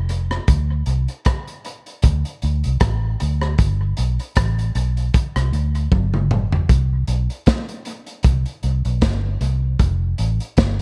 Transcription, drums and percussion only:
0.09 closed hi-hat
0.31 cross-stick
0.48 kick, closed hi-hat
0.86 closed hi-hat
1.08 closed hi-hat
1.25 kick, cross-stick, closed hi-hat
1.48 closed hi-hat
1.65 closed hi-hat
1.86 closed hi-hat
2.02 kick, closed hi-hat
2.25 closed hi-hat
2.42 closed hi-hat
2.64 closed hi-hat
2.80 kick, cross-stick, closed hi-hat
3.20 closed hi-hat
3.42 cross-stick
3.58 kick, closed hi-hat
3.97 closed hi-hat
4.19 closed hi-hat
4.36 kick, cross-stick, closed hi-hat
4.59 closed hi-hat
4.75 closed hi-hat
4.97 closed hi-hat
5.14 kick, closed hi-hat
5.36 cross-stick, closed hi-hat
5.53 closed hi-hat
5.75 closed hi-hat
5.92 kick, high tom
6.14 mid tom
6.31 mid tom
6.52 floor tom
6.69 kick, closed hi-hat
7.07 closed hi-hat
7.30 closed hi-hat
7.46 kick, snare, closed hi-hat
7.69 closed hi-hat
7.85 closed hi-hat
8.07 closed hi-hat
8.23 kick, closed hi-hat
8.46 closed hi-hat
8.63 closed hi-hat
8.85 closed hi-hat
9.01 kick, snare, closed hi-hat
9.41 closed hi-hat
9.79 kick, closed hi-hat
10.18 closed hi-hat
10.40 closed hi-hat
10.57 kick, snare, closed hi-hat

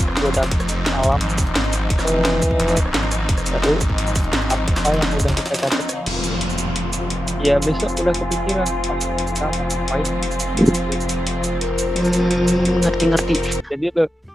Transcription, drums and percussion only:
0.08 cross-stick
0.17 snare, closed hi-hat
0.25 closed hi-hat, shaker
0.34 kick, cross-stick, closed hi-hat, shaker
0.43 snare, closed hi-hat
0.51 kick, closed hi-hat
0.60 cross-stick, closed hi-hat, shaker
0.69 closed hi-hat, shaker
0.86 snare, closed hi-hat
1.03 kick, closed hi-hat, shaker
1.12 kick
1.21 closed hi-hat
1.30 shaker
1.38 kick, closed hi-hat, open hi-hat, shaker
1.47 closed hi-hat
1.55 snare, closed hi-hat
1.64 closed hi-hat
1.73 closed hi-hat, shaker
1.90 kick, closed hi-hat
1.99 cross-stick, snare, shaker
2.08 closed hi-hat, shaker
2.25 snare, closed hi-hat
2.42 kick, closed hi-hat, open hi-hat, shaker
2.51 kick
2.60 closed hi-hat
2.68 snare, shaker
2.77 kick, closed hi-hat, shaker
2.86 cross-stick
2.94 snare, closed hi-hat
3.03 closed hi-hat
3.12 cross-stick, closed hi-hat, shaker
3.29 kick, closed hi-hat
3.38 cross-stick, closed hi-hat, shaker
3.46 closed hi-hat, shaker
3.64 snare, closed hi-hat
3.81 kick, closed hi-hat, shaker
3.90 kick
3.98 closed hi-hat
4.07 shaker
4.16 kick, closed hi-hat, open hi-hat, shaker
4.24 closed hi-hat
4.33 snare, closed hi-hat
4.42 closed hi-hat
4.50 snare, closed hi-hat, shaker
4.68 kick, closed hi-hat
4.76 cross-stick, snare, closed hi-hat, shaker
4.85 closed hi-hat, shaker
4.94 cross-stick, closed hi-hat
5.02 snare, closed hi-hat
5.11 shaker
5.20 kick, closed hi-hat, open hi-hat, shaker
5.28 kick, snare, closed hi-hat
5.37 snare, closed hi-hat
5.46 snare, closed hi-hat, shaker
5.54 snare, closed hi-hat, shaker
5.59 snare, closed hi-hat
5.63 cross-stick, snare, closed hi-hat
5.67 snare, closed hi-hat
5.72 snare, closed hi-hat
5.80 closed hi-hat, shaker
5.89 cross-stick, closed hi-hat, shaker
6.06 closed hi-hat, crash
6.24 closed hi-hat, shaker
6.41 closed hi-hat
6.50 shaker
6.58 closed hi-hat, shaker
6.76 closed hi-hat
6.93 closed hi-hat, shaker
7.10 closed hi-hat
7.28 closed hi-hat, shaker
7.45 closed hi-hat
7.62 closed hi-hat, shaker
7.80 closed hi-hat
7.88 shaker
7.97 closed hi-hat, shaker
8.14 closed hi-hat
8.32 closed hi-hat, shaker
8.49 closed hi-hat
8.66 closed hi-hat, shaker
8.84 closed hi-hat
9.01 closed hi-hat, shaker
9.18 closed hi-hat
9.27 shaker
9.36 closed hi-hat, shaker
9.53 closed hi-hat
9.71 closed hi-hat, shaker
9.88 closed hi-hat
10.05 closed hi-hat, shaker
10.23 closed hi-hat
10.31 shaker
10.40 closed hi-hat, shaker
10.57 closed hi-hat
10.66 shaker
10.75 closed hi-hat, shaker
10.92 closed hi-hat
11.01 shaker
11.09 closed hi-hat, shaker
11.27 closed hi-hat
11.44 closed hi-hat, shaker
11.61 closed hi-hat
11.79 closed hi-hat, shaker
11.96 closed hi-hat
12.05 shaker
12.13 closed hi-hat, shaker
12.31 closed hi-hat
12.48 closed hi-hat, shaker
12.65 closed hi-hat
12.83 closed hi-hat, shaker
13.00 closed hi-hat
13.17 closed hi-hat, shaker
13.35 closed hi-hat
13.43 shaker
13.52 closed hi-hat, shaker

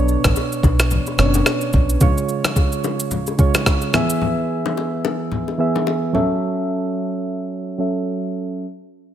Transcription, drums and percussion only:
0.09 shaker
0.24 kick, cross-stick, low bongo, shaker
0.36 high bongo, shaker
0.53 shaker
0.63 kick, high bongo, low bongo, shaker
0.80 cross-stick, shaker
0.91 low conga, shaker
1.07 high bongo, shaker
1.19 cross-stick, shaker
1.34 low bongo, shaker
1.46 cross-stick, high bongo, shaker
1.61 shaker
1.73 kick, low conga, shaker
1.90 shaker
2.01 kick, low conga, shaker
2.18 shaker
2.29 shaker
2.45 cross-stick, low bongo, shaker
2.56 kick, high bongo, shaker
2.73 shaker
2.84 high bongo, low bongo, shaker
3.00 shaker
3.11 low conga, shaker
3.27 high bongo, shaker
3.39 kick, shaker
3.55 cross-stick, low bongo, shaker
3.66 kick, cross-stick, high bongo, shaker
3.82 shaker
3.94 cross-stick, low conga, shaker
4.10 shaker
4.21 low conga
4.66 low bongo
4.77 high bongo
5.05 high bongo, low bongo
5.32 low conga
5.48 high bongo
5.76 low bongo
5.87 high bongo
6.15 low conga

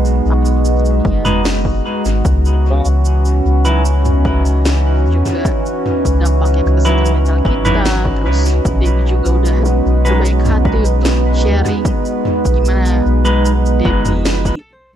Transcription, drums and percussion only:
0.05 cabasa
0.45 cabasa
0.65 cabasa
0.86 cabasa
1.05 kick
1.25 mid tom, cabasa
1.45 snare, cabasa
1.65 kick
2.05 cabasa
2.25 kick, cabasa
2.45 cabasa
2.85 cabasa
3.05 cabasa
3.25 cabasa
3.65 cabasa
3.85 cabasa
4.05 mid tom, cabasa
4.25 kick
4.46 cabasa
4.65 snare, cabasa
5.26 mid tom, cabasa
5.45 kick, cabasa
5.66 cabasa
5.86 mid tom
6.05 kick, cabasa
6.25 cabasa
6.46 cabasa
6.86 cabasa
7.05 cabasa
7.25 cabasa
7.45 kick
7.65 mid tom, cabasa
7.86 snare, cabasa
8.05 kick
8.45 cabasa
8.65 kick, cabasa
8.86 cabasa
9.25 cabasa
9.46 cabasa
9.65 cabasa
10.06 cabasa
10.25 cabasa
10.45 mid tom, cabasa
10.65 kick
10.85 cabasa
11.05 snare, cabasa
11.65 mid tom, cabasa
11.85 kick, cabasa
12.05 cabasa
12.25 mid tom
12.45 kick, cabasa
12.65 cabasa
12.86 cabasa
13.25 cabasa
13.45 cabasa
13.66 cabasa
13.85 kick
14.05 mid tom, cabasa
14.25 snare, cabasa
14.45 kick, cabasa

